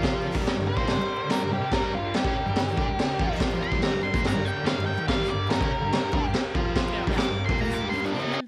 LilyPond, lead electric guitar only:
\new Staff \with { instrumentName = "Lead electric guitar" } { \time 4/4 \key g \minor \tempo 4 = 143 << { r4. c''4. bes'8 g'8 | bes'8 f'8 g'2. | r8 c'''8 bes''8 c'''8 bes''8 g''8 f''8 g''8 | f''8 d''8 bes'2 r4 |
r4 \tuplet 3/2 { d'''4 c'''8 bes''8 d'''8 c'''8 bes''8 bes''4 } | } \\ { r1 | r1 | r1 | r1 |
r2. d'4 | } >> }